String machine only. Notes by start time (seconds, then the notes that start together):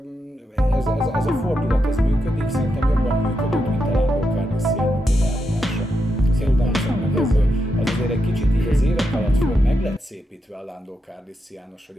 0.58 C3 A3 E4
5.06 C3 A3 E4
9.56 C3 G3